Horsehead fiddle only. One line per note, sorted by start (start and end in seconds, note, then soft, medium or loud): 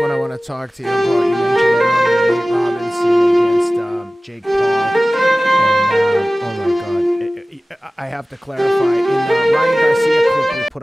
0.84 1.07 G4 medium
1.08 1.34 F4 medium
1.33 1.57 G4 medium
1.56 1.82 A#4 medium
1.80 2.07 C5 medium
2.05 2.31 A#4 loud
2.29 2.55 F4 medium
2.53 2.69 G4 medium
2.69 2.77 G4 medium
2.76 3.97 F4 medium
4.46 4.96 G4 medium
4.95 5.16 A#4 medium
5.17 5.40 C5 loud
5.42 5.92 C5 loud
5.91 6.17 A#4 medium
6.15 6.39 G4 medium
6.40 6.56 G4 medium
6.58 6.67 G4 medium
6.65 7.13 F4 medium
8.58 8.75 G4 medium
8.75 8.84 G4 medium
8.83 9.06 F4 medium
9.05 9.32 G4 medium
9.30 9.55 A#4 medium
9.53 9.75 C5 medium
9.76 9.99 A#4 medium
10.00 10.28 A#4 medium
10.27 10.52 C5 medium
10.50 10.68 D5 medium